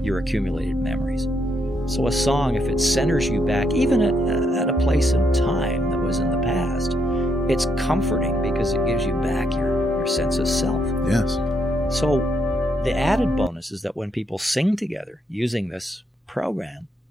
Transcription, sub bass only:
X:1
M:4/4
L:1/16
Q:"Swing 16ths" 1/4=89
K:Fdor
V:1 name="Sub bass" clef=bass
F,,,3 F,,,3 F,,,4 F,,,6 | F,,,3 F,,,3 F,,,4 z2 C,,4 | F,,,3 F,,,3 F,,,4 F,,,6 | F,,,3 F,,,3 F,,,4 D,,, z F,,,4 |
F,,,3 F,,,3 F,,,4 F,,,6 |]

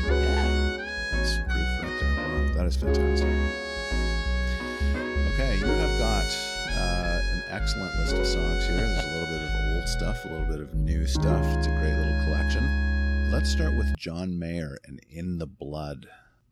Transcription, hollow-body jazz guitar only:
X:1
M:4/4
L:1/16
Q:"Swing 16ths" 1/4=86
K:F#dor
V:1 name="Hollow-body jazz guitar"
z2 [B,DFc]2 z2 [B,DFc]2 z2 [B,DFc]2 [B,DFc]2 z2 | z2 [B,DFc]2 z2 [B,DFc]2 z2 [B,DFc]2 [B,DFc] z3 | z16 | z16 |
z16 |]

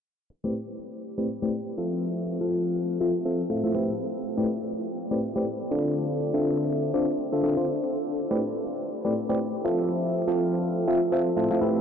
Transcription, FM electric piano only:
X:1
M:4/4
L:1/16
Q:"Swing 16ths" 1/4=122
K:Am
V:1 name="FM electric piano"
z3 [A,,CGBd] z4 z [A,,CGBd] z [A,,CGBd] z2 [F,CFAe]2- | [F,CFAe]3 [F,CFAf]4- [F,CFAf] [F,CFAe] z [F,CFAe] z [A,,CFAe] [A,,CFAe] [A,,CGBe] z | z3 [A,,CGBd] z4 z [A,,CGBd] z [A,,CGBd] z2 [D,CFAd]2- | [D,CFAd]3 [D,CFAe]4- [D,CFAe] [D,CFAd] z2 [D,CFAe] [D,CFAe] [D,CFAc] z2 |
z3 [A,,CGBd] z4 z [A,,CGBd] z [A,,CGBd] z2 [F,CFAe]2- | [F,CFAe]3 [F,CFAf]4- [F,CFAf] [F,CFAe] z [F,CFAe] z [A,,CFAe] [A,,CFAe] [A,,CGBe] z |]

